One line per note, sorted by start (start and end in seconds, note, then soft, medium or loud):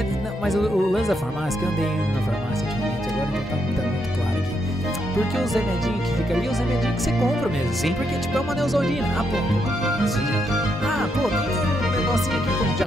0.00 0.46 C3 soft
0.00 0.26 C4 soft
0.00 0.45 E4 soft
0.00 1.49 G4 soft
0.00 0.42 C5 soft
0.00 0.44 E5 medium
0.00 0.46 E5 soft
0.09 0.17 C2 soft
0.09 0.17 G3 soft
0.09 0.16 D4 soft
0.09 0.27 A4 soft
0.09 0.46 C5 soft
0.28 0.46 C4 soft
0.28 0.44 B4 soft
0.43 0.51 D#2 soft
0.43 0.60 D#3 soft
0.43 1.49 D#3 soft
0.43 0.59 D#4 soft
0.43 1.20 A#4 soft
0.43 0.79 C#5 soft
0.43 0.79 G5 medium
0.61 0.68 D#2 soft
0.61 0.68 D#3 soft
0.61 1.29 C#4 soft
0.61 0.69 C#4 soft
0.78 1.12 A#4 soft
0.78 0.94 C#5 soft
0.78 0.94 A#5 soft
0.78 0.85 C#6 soft
0.94 1.03 D#2 soft
0.94 1.11 D#3 soft
0.94 1.11 D#4 soft
0.94 1.11 C5 soft
0.94 3.99 D#5 soft
0.94 1.13 G#5 soft
0.94 1.12 C6 soft
1.12 1.20 D#2 soft
1.12 1.20 D#3 soft
1.12 1.19 C#4 soft
1.12 1.29 A#4 soft
1.12 1.49 A#4 soft
1.12 1.20 G5 soft
1.12 1.29 A#5 soft
1.29 1.37 D#2 soft
1.29 1.36 D#3 soft
1.29 1.49 C#4 soft
1.29 1.36 D#4 soft
1.29 1.45 A#4 soft
1.29 1.47 G5 soft
1.29 1.36 A#5 soft
1.45 1.92 G#1 soft
1.45 1.91 G#2 soft
1.45 3.50 G#2 soft
1.45 1.54 G#3 soft
1.45 1.54 D#4 soft
1.45 1.96 C5 medium
1.45 1.96 G#5 medium
1.45 1.96 C6 medium
1.64 1.71 G#3 soft
1.64 2.64 C4 soft
1.64 1.71 D#4 soft
1.80 1.88 G#3 soft
1.80 1.87 D#4 soft
1.80 2.14 D#4 soft
1.80 1.88 D#4 soft
1.80 1.86 D#5 soft
1.97 2.42 G#1 medium
1.97 2.42 G#2 soft
1.97 2.05 G#3 soft
1.97 2.05 D#4 soft
1.97 2.17 C5 medium
1.97 2.30 C5 soft
1.97 2.14 G#5 medium
1.97 2.03 C6 medium
2.14 2.21 G#3 soft
2.14 2.21 D#4 soft
2.14 2.81 D#4 soft
2.14 2.31 G4 medium
2.14 2.32 D#5 soft
2.14 2.31 G5 medium
2.31 2.37 G#3 medium
2.31 2.39 G#3 soft
2.31 2.37 D#4 soft
2.31 2.39 D#4 soft
2.31 2.50 G#4 soft
2.31 2.97 C5 soft
2.31 2.37 D#5 soft
2.31 2.48 F5 soft
2.31 2.48 G#5 soft
2.47 2.92 G#1 medium
2.47 2.92 G#2 soft
2.47 3.50 D#3 soft
2.47 2.56 G#3 soft
2.47 2.56 D#4 soft
2.47 2.65 A#4 medium
2.47 2.94 D#5 soft
2.47 2.65 G5 medium
2.47 2.54 A#5 medium
2.64 2.72 G#3 soft
2.64 3.50 C4 soft
2.64 2.72 D#4 soft
2.64 2.73 G#4 soft
2.64 2.82 F5 soft
2.64 2.81 G#5 medium
2.81 2.89 G#3 soft
2.81 2.88 G#3 soft
2.81 3.14 D#4 soft
2.81 2.89 D#4 soft
2.81 2.88 D#4 medium
2.81 2.98 A#4 soft
2.81 2.88 D#5 soft
2.81 2.98 G5 soft
2.81 2.98 A#5 medium
2.98 3.42 G#1 soft
2.98 3.43 G#2 soft
2.98 3.06 G#3 soft
2.98 3.05 D#4 soft
2.98 3.32 G#4 soft
2.98 3.99 C5 soft
2.98 3.30 C5 soft
2.98 3.31 D#5 medium
2.98 3.31 G#5 medium
3.15 3.22 G#3 soft
3.15 3.82 D#4 soft
3.15 3.22 D#4 soft
3.31 3.39 G#3 soft
3.31 3.38 G#3 soft
3.31 3.38 D#4 soft
3.31 3.39 D#4 soft
3.31 3.40 F4 soft
3.31 3.50 C5 soft
3.31 3.48 D5 medium
3.31 3.38 D#5 soft
3.31 3.48 F5 medium
3.48 3.93 F#1 soft
3.48 4.49 F#2 medium
3.48 3.93 F#2 soft
3.48 3.56 A#3 soft
3.48 3.56 D#4 soft
3.48 4.64 F#4 soft
3.48 4.64 D#5 medium
3.48 4.54 F#5 soft
3.66 4.65 A#3 soft
3.66 3.73 A#3 soft
3.66 3.73 D#4 soft
3.81 3.87 A#3 soft
3.81 3.90 A#3 soft
3.81 3.88 D#4 soft
3.81 4.82 D#4 soft
3.81 3.90 D#4 soft
3.81 3.88 D#5 soft
3.99 4.43 F#1 medium
3.99 4.43 F#2 medium
3.99 4.07 A#3 soft
3.99 4.07 D#4 soft
3.99 4.16 D5 medium
3.99 4.32 D#5 soft
4.16 4.24 A#3 soft
4.16 4.24 D#4 soft
4.16 5.16 A#4 soft
4.16 4.32 D#5 medium
4.32 4.39 A#3 soft
4.32 4.39 D#4 soft
4.32 4.50 D5 medium
4.32 4.39 D#5 soft
4.32 5.00 D#5 soft
4.49 4.94 F#1 soft
4.49 4.94 F#2 soft
4.49 5.52 F#2 soft
4.49 4.57 A#3 soft
4.49 4.57 D#4 soft
4.49 5.50 D#5 soft
4.67 5.65 A#3 soft
4.67 4.73 A#3 soft
4.67 4.73 D#4 soft
4.82 4.89 A#3 soft
4.82 4.89 D#4 soft
4.82 5.51 D#4 soft
4.82 4.98 C5 medium
4.82 4.89 D#5 soft
4.82 4.99 G#5 soft
4.82 4.98 C6 medium
4.99 5.44 F#1 soft
4.99 5.44 F#2 soft
4.99 5.06 A#3 soft
4.99 5.06 D#4 soft
4.99 5.18 A#4 medium
4.99 5.32 D#5 soft
4.99 5.16 F#5 medium
4.99 5.16 A#5 medium
5.16 5.23 A#3 soft
5.16 5.24 D#4 soft
5.16 5.33 G#4 soft
5.16 6.16 A#4 soft
5.16 5.32 F5 medium
5.16 5.31 G#5 medium
5.32 5.39 A#3 soft
5.32 5.40 A#3 soft
5.32 5.39 D#4 soft
5.32 5.40 D#4 soft
5.32 5.49 G#4 medium
5.32 5.39 D#5 soft
5.32 5.51 D#5 soft
5.32 5.40 F5 medium
5.32 5.38 G#5 medium
5.48 5.94 A#1 soft
5.48 5.93 A#2 soft
5.48 7.51 A#2 soft
5.48 5.57 A#3 soft
5.48 5.57 D4 soft
5.48 5.98 A#4 medium
5.48 5.65 D5 medium
5.48 5.98 F5 medium
5.48 5.97 A#5 medium
5.66 5.73 A#3 soft
5.66 6.66 A#3 soft
5.66 5.73 D4 soft
5.66 5.83 C5 soft
5.82 5.89 A#3 soft
5.82 5.89 D4 soft
5.82 5.89 F4 soft
5.82 6.83 F4 soft
5.82 7.49 A#4 medium
5.82 5.89 D5 soft
5.98 6.43 A#1 medium
5.98 6.44 A#2 medium
5.98 6.06 A#3 soft
5.98 6.06 D4 soft
5.98 6.16 A#4 medium
5.98 6.33 D5 soft
5.98 6.16 F5 medium
5.98 6.15 A#5 medium
6.15 6.23 A#3 soft
6.15 6.23 D4 soft
6.15 6.24 D#4 soft
6.15 7.15 A#4 soft
6.15 6.32 C5 medium
6.15 6.32 D#5 medium
6.31 6.39 A#3 soft
6.31 6.39 D4 soft
6.31 6.39 F4 medium
6.31 6.41 F4 soft
6.31 6.49 D5 medium
6.31 6.39 D5 soft
6.31 6.98 D5 soft
6.31 6.50 F5 medium
6.48 6.94 A#1 medium
6.48 6.93 A#2 medium
6.48 9.50 F3 soft
6.48 6.55 A#3 soft
6.48 6.55 D4 soft
6.48 6.67 G4 medium
6.48 6.66 D#5 medium
6.48 6.66 G5 medium
6.65 6.72 A#3 soft
6.65 7.51 A#3 soft
6.65 6.73 D4 soft
6.65 6.80 F4 medium
6.65 6.82 D5 medium
6.65 6.83 F5 medium
6.81 6.89 A#3 soft
6.81 6.89 A#3 medium
6.81 6.89 D4 soft
6.81 6.89 F4 medium
6.81 7.82 F4 soft
6.81 6.89 G4 medium
6.81 6.88 D5 soft
6.81 7.00 D#5 medium
6.81 6.89 G5 medium
6.99 7.44 A#1 soft
6.99 7.43 A#2 medium
6.99 7.05 A#3 soft
6.99 7.05 D4 soft
6.99 7.32 F4 medium
6.99 7.32 D5 medium
6.99 7.32 D5 soft
6.99 7.33 F5 medium
7.15 7.22 A#3 soft
7.15 7.22 D4 soft
7.15 7.51 A#4 soft
7.32 7.39 A#3 soft
7.32 7.39 D4 soft
7.32 7.50 D4 medium
7.32 7.39 F4 soft
7.32 7.50 A#4 medium
7.32 7.38 D5 soft
7.32 7.51 D5 soft
7.32 7.50 D5 medium
7.48 7.94 F1 soft
7.48 7.93 F2 medium
7.48 9.50 F2 medium
7.48 7.55 G#3 soft
7.48 8.65 F4 medium
7.48 7.56 F4 soft
7.48 8.63 C5 medium
7.48 7.66 D5 medium
7.48 8.66 F5 medium
7.65 7.72 G#3 soft
7.65 8.65 G#3 soft
7.65 7.72 F4 soft
7.65 7.83 C5 soft
7.81 7.88 G#3 soft
7.81 7.89 G#3 soft
7.81 7.88 F4 soft
7.81 7.89 F4 soft
7.81 8.82 F4 soft
7.81 8.00 A#4 medium
7.81 7.88 C5 medium
7.98 8.43 F1 medium
7.98 8.43 F2 medium
7.98 8.05 G#3 medium
7.98 8.05 F4 soft
7.98 8.48 G#4 medium
7.98 8.32 C5 soft
8.15 8.22 G#3 soft
8.15 8.21 F4 soft
8.15 9.15 G#4 soft
8.32 8.39 G#3 soft
8.32 8.39 G#3 medium
8.32 8.38 F4 soft
8.32 8.39 F4 medium
8.32 8.38 C5 medium
8.48 8.93 F1 medium
8.48 8.93 F2 medium
8.48 9.51 C3 soft
8.48 8.55 G#3 soft
8.48 8.55 F4 medium
8.48 8.65 C5 medium
8.64 8.71 G#3 medium
8.64 9.64 G#3 soft
8.64 8.71 F4 soft
8.64 8.72 A#4 soft
8.82 8.88 G#3 soft
8.82 8.88 G#3 medium
8.82 8.89 F4 soft
8.82 8.88 F4 medium
8.82 9.51 F4 soft
8.82 9.47 G#4 medium
8.82 8.88 C5 medium
8.98 9.42 F1 medium
8.98 9.43 F2 medium
8.98 9.05 G#3 medium
8.98 9.05 F4 medium
8.98 9.14 G#4 medium
8.98 9.31 C5 soft
8.98 9.14 F5 medium
8.98 9.15 G#5 medium
9.15 9.21 G#3 soft
9.15 9.22 F4 soft
9.15 10.13 G#4 medium
9.15 9.48 A#4 medium
9.15 9.48 G5 medium
9.15 9.49 A#5 medium
9.31 9.37 G#3 medium
9.31 9.39 G#3 soft
9.31 9.37 F4 medium
9.31 9.39 F4 medium
9.31 9.97 C5 medium
9.31 9.38 C5 medium
9.48 9.55 G#1 medium
9.48 9.55 G#2 medium
9.48 9.95 G#2 medium
9.48 11.49 G#2 medium
9.48 9.64 D#3 medium
9.48 9.64 G#3 medium
9.48 12.42 C5 medium
9.48 9.56 C5 medium
9.48 9.66 G#5 medium
9.48 9.66 C6 medium
9.64 9.72 G#1 medium
9.64 9.71 G#2 soft
9.64 10.64 G#3 soft
9.64 9.71 C4 medium
9.64 9.71 D#4 soft
9.64 9.97 F5 medium
9.64 9.97 D6 medium
9.64 9.98 F6 medium
9.81 9.88 G#1 soft
9.81 9.88 G#2 medium
9.81 9.87 G#3 medium
9.81 9.88 G#3 soft
9.81 9.88 C4 medium
9.81 9.87 D#4 medium
9.81 10.80 D#4 soft
9.81 9.88 C5 medium
9.98 10.05 G#1 medium
9.98 10.05 G#2 medium
9.98 10.14 D#3 medium
9.98 10.14 G#3 medium
9.98 10.17 D#5 medium
9.98 10.05 C6 medium
9.98 10.15 D#6 medium
10.14 10.21 G#1 soft
10.14 10.21 G#2 soft
10.14 10.21 C4 soft
10.14 10.21 D#4 soft
10.14 11.14 G#4 soft
10.14 10.48 G#5 medium
10.14 10.47 F6 medium
10.14 10.48 G#6 medium
10.30 10.38 G#1 medium
10.30 10.37 G#2 medium
10.30 10.37 G#3 soft
10.30 10.37 G#3 medium
10.30 10.37 C4 soft
10.30 10.37 D#4 medium
10.30 10.37 C5 medium
10.47 10.55 G#1 medium
10.47 10.55 G#2 medium
10.47 10.63 D#3 medium
10.47 11.49 D#3 medium
10.47 10.63 G#3 medium
10.47 10.65 F5 medium
10.47 10.64 D6 medium
10.47 10.64 F6 loud
10.64 10.71 G#1 medium
10.64 10.71 G#2 medium
10.64 11.49 G#3 soft
10.64 10.70 C4 medium
10.64 10.70 D#4 medium
10.64 10.81 D#5 medium
10.64 10.71 C6 medium
10.64 10.81 D#6 medium
10.80 10.88 G#1 medium
10.80 10.88 G#2 soft
10.80 10.87 G#3 medium
10.80 10.87 C4 medium
10.80 10.87 D#4 medium
10.80 11.79 D#4 medium
10.80 10.87 C5 medium
10.80 10.99 D5 medium
10.80 10.98 A#5 medium
10.80 10.97 D6 medium
10.96 11.04 G#1 medium
10.96 11.04 G#2 medium
10.96 11.12 D#3 medium
10.96 11.13 G#3 medium
10.96 11.30 C5 soft
10.96 11.17 C5 medium
10.96 11.15 G#5 medium
10.96 11.04 C6 medium
11.13 11.21 G#1 medium
11.13 11.21 G#2 soft
11.13 11.20 C4 medium
11.13 11.20 D#4 medium
11.13 11.49 G#4 medium
11.13 11.31 D#5 medium
11.13 11.31 C6 medium
11.13 11.20 D#6 medium
11.30 11.37 G#1 medium
11.30 11.38 G#2 soft
11.30 11.37 G#3 medium
11.30 11.36 G#3 medium
11.30 11.37 C4 medium
11.30 11.37 D#4 medium
11.30 11.36 C5 medium
11.30 11.47 F5 medium
11.30 11.47 D6 medium
11.30 11.47 F6 medium
11.45 11.53 F#1 medium
11.45 12.46 F#2 medium
11.45 11.54 F#2 medium
11.45 11.62 D#3 medium
11.45 11.62 F#3 medium
11.45 11.64 D#5 medium
11.45 11.62 A#5 medium
11.45 11.64 D#6 medium
11.63 11.70 F#1 medium
11.63 11.71 F#2 medium
11.63 11.70 A#3 soft
11.63 12.62 A#3 medium
11.63 11.70 D#4 medium
11.63 11.80 D5 medium
11.63 11.80 A#5 medium
11.63 11.81 D6 medium
11.79 11.87 F#1 medium
11.79 11.87 F#2 medium
11.79 11.86 F#3 medium
11.79 11.87 F#3 medium
11.79 11.86 A#3 soft
11.79 12.79 D#4 medium
11.79 11.87 D#4 medium
11.79 11.86 A#4 medium
11.79 12.46 D#5 medium
11.79 12.45 C6 medium
11.79 12.20 D#6 loud
11.95 12.03 F#1 medium
11.95 12.04 F#2 medium
11.95 12.11 D#3 medium
11.95 12.11 F#3 medium
12.12 12.21 F#1 medium
12.12 12.20 F#2 medium
12.12 12.19 A#3 soft
12.12 12.19 D#4 medium
12.12 12.85 A#4 medium
12.29 12.37 F#1 medium
12.29 12.36 F#2 medium
12.29 12.36 F#3 soft
12.29 12.36 F#3 medium
12.29 12.36 A#3 soft
12.29 12.36 D#4 medium
12.29 12.36 A#4 medium
12.45 12.53 F#1 medium
12.45 12.52 F#2 medium
12.45 12.85 F#2 medium
12.45 12.61 D#3 medium
12.45 12.61 F#3 medium
12.45 12.66 C5 medium
12.45 12.85 D#5 medium
12.45 12.63 G#5 medium
12.45 12.63 C6 loud
12.62 12.69 F#1 medium
12.62 12.69 F#2 medium
12.62 12.69 A#3 medium
12.62 12.85 A#3 medium
12.62 12.69 D#4 medium
12.62 12.81 A#4 medium
12.62 12.80 F#5 medium
12.62 12.80 A#5 medium
12.78 12.85 F#1 medium
12.78 12.85 F#2 medium
12.78 12.85 F#3 soft
12.78 12.85 F#3 medium
12.78 12.85 A#3 medium
12.78 12.85 D#4 medium
12.78 12.85 D#4 soft
12.78 12.85 A#4 medium
12.78 12.85 C5 medium
12.78 12.85 G#5 medium
12.78 12.85 C6 medium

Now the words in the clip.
é- não, mas o, o lance da farmácia, que eu andei indo na farmácia ultimamente agora, então tá, tá muito claro aqui. Porque os remedinhos que fica ali, é os remedinhos que você compra mesmo. Sim. Porque, tipo, é uma Neusaldina. Ah, porra, vou colocar uma Neusaldina aqui. Ah, pô, tem um negocinho aqui, pum, já